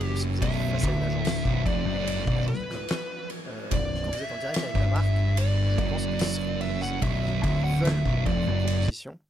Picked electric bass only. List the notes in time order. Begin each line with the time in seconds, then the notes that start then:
Already playing: F#1
0.42 B0
0.83 D1
1.45 B0
1.65 F1
1.85 F#1
2.27 B0
3.71 B0
4.75 G1
5.78 F#1
7.02 B0
7.43 D1
8.05 B0
8.26 F1
8.47 F#1
8.88 B0